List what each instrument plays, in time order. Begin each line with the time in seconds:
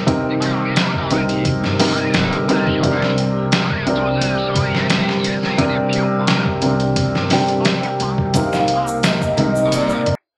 Already playing: upright bass G1, upright piano C3 C4 D#4 A#4, ambient pad G3 G4
0.07 upright piano C3 C4 D#4 A#4, kick, closed hi-hat
0.42 closed hi-hat
0.76 snare, closed hi-hat
0.94 kick
1.11 upright bass C2, upright piano C3 C4 D#4 A#4, closed hi-hat
1.29 closed hi-hat
1.45 kick, closed hi-hat
1.64 upright bass G1, snare
1.79 upright piano C3 C4 D#4 A#4, snare, open hi-hat
1.98 closed hi-hat
2.14 upright bass G1, snare, closed hi-hat
2.33 closed hi-hat
2.49 upright piano C3 C4 D#4 A#4, closed hi-hat
2.67 upright bass C2, kick
2.82 upright piano C3 C4 D4 A#4, kick, closed hi-hat
3.02 snare
3.18 closed hi-hat
3.52 snare, closed hi-hat
3.70 kick
3.86 upright bass C2, upright piano C3 C4 D4 A#4, closed hi-hat
4.21 upright bass C2, closed hi-hat
4.55 upright bass G1, kick, closed hi-hat
4.75 snare
4.90 snare, closed hi-hat
5.09 snare
5.24 closed hi-hat
5.43 snare
5.58 upright piano C3 C4 D4 A#4, kick, closed hi-hat
5.93 closed hi-hat
6.27 snare, closed hi-hat
6.46 kick
6.62 upright bass C2, upright piano C3 C4 D4 A#4, closed hi-hat
6.80 closed hi-hat
6.96 kick, closed hi-hat
7.15 upright bass G1, snare
7.30 upright piano C3 C4 D4 G4, snare, open hi-hat
7.48 closed hi-hat
7.65 snare, closed hi-hat
7.83 closed hi-hat
8.00 upright bass C2, closed hi-hat
8.18 kick
8.34 upright piano C3 C4 D#4 A#4, ambient pad A#3 A#4, soft synth lead F5, kick, closed hi-hat, shaker
8.53 snare, shaker
8.68 closed hi-hat
8.87 shaker
9.03 soft synth lead D#5, snare, closed hi-hat, shaker
9.21 kick, shaker
9.37 upright bass C2, upright piano C3 C4 D#4 A#4, closed hi-hat, low conga
9.56 shaker
9.72 upright bass C2, soft synth lead D5, closed hi-hat, shaker
9.89 shaker
10.06 upright bass G1, kick, closed hi-hat